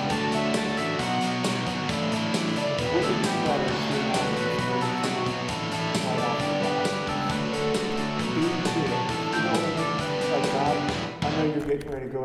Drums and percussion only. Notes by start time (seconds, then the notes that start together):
0.10 kick, closed hi-hat
0.32 closed hi-hat
0.54 snare, closed hi-hat, tambourine
0.67 snare
0.77 closed hi-hat
0.99 kick, closed hi-hat
1.21 closed hi-hat
1.44 snare, closed hi-hat, tambourine
1.67 kick, closed hi-hat
1.89 kick, closed hi-hat
2.12 closed hi-hat
2.34 snare, closed hi-hat, tambourine
2.46 snare
2.56 closed hi-hat
2.78 kick, closed hi-hat
3.02 closed hi-hat
3.24 snare, closed hi-hat, tambourine
3.45 kick, closed hi-hat
3.68 kick, crash
3.91 closed hi-hat
4.14 snare, closed hi-hat, tambourine
4.26 snare
4.36 closed hi-hat
4.59 kick, closed hi-hat
4.81 closed hi-hat
5.03 snare, closed hi-hat, tambourine
5.26 kick, closed hi-hat
5.48 kick, closed hi-hat
5.71 closed hi-hat
5.95 snare, closed hi-hat, tambourine
6.18 closed hi-hat
6.40 kick, closed hi-hat
6.63 closed hi-hat
6.85 snare, closed hi-hat, tambourine
7.07 kick, closed hi-hat
7.30 kick, closed hi-hat
7.53 closed hi-hat
7.74 snare, closed hi-hat, tambourine
7.97 closed hi-hat
8.19 kick, closed hi-hat
8.42 closed hi-hat
8.65 snare, closed hi-hat, tambourine
8.87 kick, closed hi-hat
9.09 kick, closed hi-hat
9.32 closed hi-hat
9.55 snare, closed hi-hat, tambourine
9.77 closed hi-hat
9.99 kick, closed hi-hat
10.21 closed hi-hat
10.44 snare, closed hi-hat, tambourine
10.66 kick, closed hi-hat
10.89 kick, snare
11.22 kick, crash